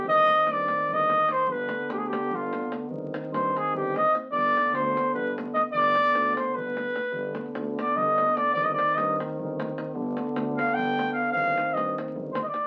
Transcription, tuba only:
\new Staff \with { instrumentName = "Tuba" } { \clef bass \time 7/8 \tempo 4 = 149 g,,4 g,4 g,,4. | g,,4 d,4 g,,4. | g,,4 g,4 g,,4. | g,,4 d,4 g,,4. |
g,,4 d,4 g,,4. | g,,4 d,4 g,,4. | g,,4 g,4 g,,4. | g,,4 d,4 g,,4. |
g,,4 g,4 g,,4. | }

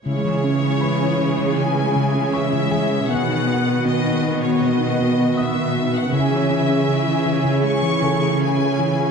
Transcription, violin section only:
\new Staff \with { instrumentName = "Violin section" } { \time 4/4 \key cis \minor \tempo 4 = 79 cis''2 gis''4 e''4 | fis''4 dis''8. cis''16 dis''4 e''8. fis''16 | e''2 cis'''4 gis''4 | }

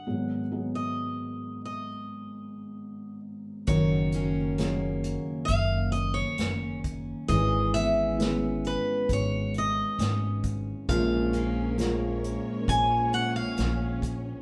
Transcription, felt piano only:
<<
  \new Staff \with { instrumentName = "Felt piano" } { \time 4/4 \key fis \major \tempo 4 = 67 <fis b dis' gis'>8 <fis b dis' gis'>4. r2 | <fis cis' dis' ais'>8. r16 <fis cis' dis' gis'>4. r4. | <gis cis' e' b'>8. r16 <gis cis' e' b'>4. r4. | <gis cis' eis' ais'>8. r16 <gis cis' eis' ais'>4. r4. | }
  \new Staff \with { instrumentName = "Felt piano" } { \clef bass \time 4/4 \key fis \major <gis,, gis,>1 | <fis,, fis,>1 | <gis,, gis,>1 | <ais,, ais,>1 | }
>>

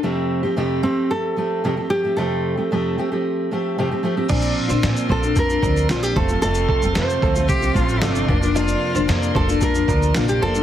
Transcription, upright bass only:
\new Staff \with { instrumentName = "Upright bass" } { \clef bass \time 4/4 \key bes \major \tempo 4 = 113 r1 | r1 | bes,,8 r16 bes,,16 bes,8 bes,,8 f,8 d,8 bes,,8 f,,8 | f,,8 r16 f,,16 f,8 d,8 c,8 a,,8 g,,8 f,,8~ |
f,,8 r16 f,,16 f,8 f,,8 f,8 d,8 bes,,8 f,,8 | }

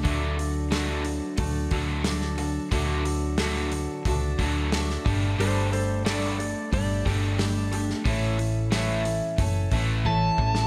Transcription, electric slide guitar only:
\new Staff \with { instrumentName = "Electric slide guitar" } { \time 4/4 \key d \major \tempo 4 = 90 r1 | r1 | <a' c''>8 <a' c''>8 <a' d''>8 <a' d''>8 d''8 r4. | r1 | }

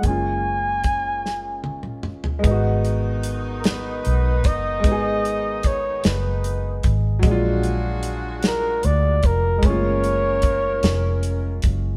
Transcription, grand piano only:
\new Staff \with { instrumentName = "Grand piano" } { \time 6/8 \key gis \dorian \tempo 4. = 50 <gis ais cis' eis'>2. | <gis b dis' fis'>2. | <gis b dis' gis'>2. | <fis gis d' eis'>2. |
<gis a ais cis' eis'>2. | }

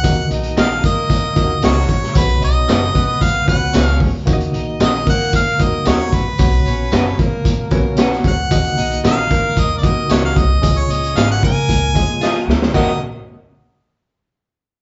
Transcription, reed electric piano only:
\new Staff \with { instrumentName = "Reed electric piano" } { \time 4/4 \key ees \minor \tempo 4 = 113 <ees bes ees' ges' ees''>4. r4 <bes ees' f' ges' ees''>4 r8 | <b, b cis' fis' cis''>4. r4 <b cis' fis' cis''>4 r8 | <ees bes ees' ges' des'' ees''>4. r4 <bes ees' ges' ees''>4 r8 | <b, b cis' fis' cis''>4. r4 <b cis' fis' cis''>4 r8 |
<ees bes ees' ges' ees''>4. r4 <bes ees' ges' ees''>4 r8 | <des des' f' aes' ees''>4. r4 <des' f' aes' ees''>4 r8 | <ees, bes ges' ees''>8 r2. r8 | }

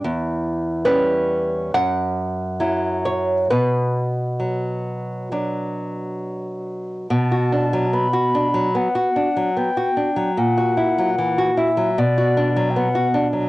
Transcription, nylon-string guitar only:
\new Staff \with { instrumentName = "Nylon-string guitar" } { \time 4/4 \key b \minor \tempo 4 = 73 << { r4 b'4 fis''4. cis''8 | b'2.~ b'8 r8 | r1 | r1 | } \\ { e,4 <g cis'>4 fis,4 <fis e'>4 | b,4 fis4 <fis d'>2 | b,16 fis'16 d'16 fis16 b16 fis'16 d'16 fis16 b16 fis'16 d'16 fis16 b16 fis'16 d'16 fis16 | ais,16 fis'16 e'16 fis16 e16 fis'16 e'16 fis16 b,16 fis'16 d'16 fis16 b16 fis'16 d'16 fis16 | } >> }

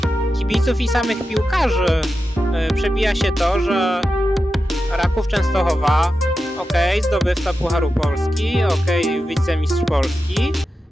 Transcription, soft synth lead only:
\new Staff \with { instrumentName = "Soft synth lead" } { \time 4/4 \key g \minor \tempo 4 = 90 bes'8 r16 g'16 r16 bes'16 bes'16 r16 c''16 r16 bes'16 r8. f'16 r16 | g'8 r16 g'16 r16 f'16 g'16 r16 g'8. r16 bes'8. r16 | c''8 r16 bes'16 r16 c''16 c''16 r16 d''16 r16 c''16 r8. f'16 r16 | g'8 r16 g'16 r16 f'16 g'16 r16 g'16 r16 f'16 r8. g'16 r16 | }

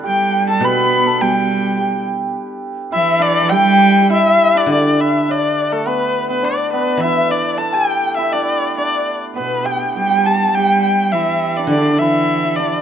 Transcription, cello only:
\new Staff \with { instrumentName = "Cello" } { \clef bass \time 2/4 \tempo 4 = 103 g4 b4 | g4. r8 | r4 e4 | g4. r8 |
r2 | r2 | r2 | r2 |
b,4 g4 | g4 e4 | d8 e4. | }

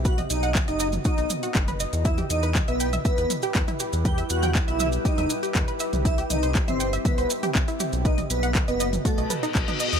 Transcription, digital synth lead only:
\new Staff \with { instrumentName = "Digital synth lead" } { \time 4/4 \key e \minor \tempo 4 = 120 fis''16 r16 dis''8 r16 dis''8 r16 dis''8 r4. | e''16 r16 dis''8 r16 b'8 r16 b'8 r4. | g''16 r16 fis''8 r16 e''8 r16 dis''8 r4. | e''16 r16 dis''8 r16 c''8 r16 b'8 r4. |
dis''16 r16 b'8 r16 b'8 r16 a'8 r4. | }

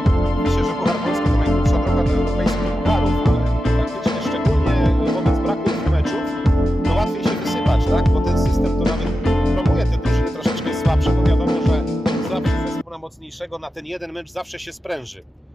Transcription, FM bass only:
\new Staff \with { instrumentName = "FM bass" } { \clef bass \time 4/4 \key f \major \tempo 4 = 75 f,,8 f,,16 r8. a,,16 f,,8 f,,4~ f,,16 f,,8 | bes,,8 bes,,16 r8. d,16 bes,,8 r4 d,16 r8 | f,,8 f,,16 r8. a,,16 f,,8 f,,4~ f,,16 f,,8 | bes,,8 bes,,16 r8. d,16 bes,,8 r4. r16 | }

